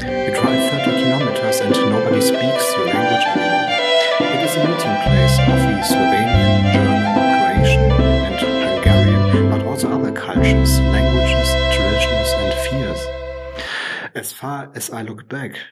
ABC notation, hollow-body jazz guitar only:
X:1
M:3/4
L:1/8
Q:1/4=141
K:C
V:1 name="Hollow-body jazz guitar"
z2 [CEGB] z [CEGB] z | z2 [CEGB] z [CEGB] z | z2 [DFGB] z [DFGB] z | z2 [DFGB] z [DFGB] z |
z2 [CEGB] z [CEGB] z | z2 [CEGB] z [CEGB] z | z2 [CEGA] z [CEGA] z | z2 [CEGA] z [CEGA] z |
[CEGA]6- | [CEGA]6 |]